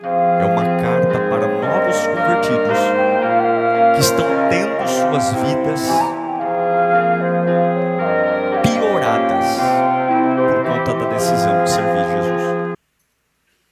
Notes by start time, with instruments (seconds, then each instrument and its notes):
0.03 cello F2, lute F2, trombone C4, viola G#4, flute F5
0.57 lute C4 G#4 C5, trombone C4
0.82 trombone A#3, flute C5
1.10 lute G#2 C4 G#4 C5, cello G#2, trombone C4, viola G#4
1.37 flute C#5
1.62 cello G2, lute G2, trombone C4, viola A#4, flute D#5
1.90 trombone A#3
2.15 trombone A#3, lute D#4 G4 A#4, viola A#4, flute F5
2.44 flute D#5
2.69 lute G#2 D#4 G4 A#4, cello G#2, viola C5, flute F5
2.97 flute G5
3.21 cello A#2, lute A#2, viola A#4, flute F5
3.39 flute G5
3.44 flute F5
3.56 flute E5
3.61 flute F5
3.74 lute C#4 F4 A#4, trombone C#4
4.01 flute C5
4.14 flute C#5
4.26 cello C#3, lute C#3 C#4 F4 A#4, flute D#5 F5
4.69 flute D#5
4.79 lute C3 C4 F4 G4, cello C3, trombone C4, viola G4, flute G5
4.83 flute F5
5.33 lute C3, cello C3, trombone C4, viola E4, flute G5
5.87 lute E2 C4 E4 G4, cello E2, flute G#5
6.01 flute A#5
6.13 flute G#5
6.27 flute G5
6.39 cello F2, lute F2, trombone C4, viola G#4, flute F5
6.94 trombone A#3, lute C4 F4 G#4
7.21 flute C5
7.46 trombone C4, lute C4 F4 G#4, viola G#4
7.74 flute C#5
7.98 cello G2, lute G2, viola A#4, flute F5
8.05 flute D#5
8.25 viola A#4
8.52 lute A#3 C#4 G4, viola G4, flute G5
8.57 flute F5
8.78 flute D#5
9.05 cello A#2, lute A#2 A#3 C#4 G4, trombone C#4, flute F5
9.31 flute G5
9.57 cello C3, lute C3 C4 F4 G4, trombone C4, viola F4, flute G5
10.10 lute C3, cello C3, viola E4, trombone E4
10.36 viola G4, flute C5
10.63 lute E3 C4 E4 G4, cello E3, trombone C4, viola G4, flute E5
11.07 flute E5
11.17 lute F3, cello F3, trombone C4, viola G#4, flute F5
11.72 lute C4 F4 G#4
12.25 lute C4 F4 G#4